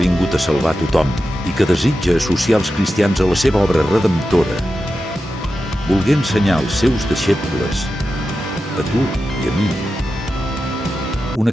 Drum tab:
CC |----------------|----------------|----------------|x---------------|
RD |x-x-x-x-x-x-x-x-|x-x-x-x-x-x-x-x-|x-x-x-x-x-x-----|x-x-x-x-x-x-x-x-|
SD |----o-------o---|----o-------o---|----o---------o-|---oo-------o---|
T1 |----------------|----------------|------------o---|----------------|
FT |----------------|----------------|---------------o|----------------|
BD |o-----o-o-----o-|------o-o-------|o-----o-o-------|o-----o-o-------|

CC |----------------|
RD |x-x-x-x-x-x-x-x-|
SD |----o-------o---|
T1 |----------------|
FT |----------------|
BD |o-----o-o-----o-|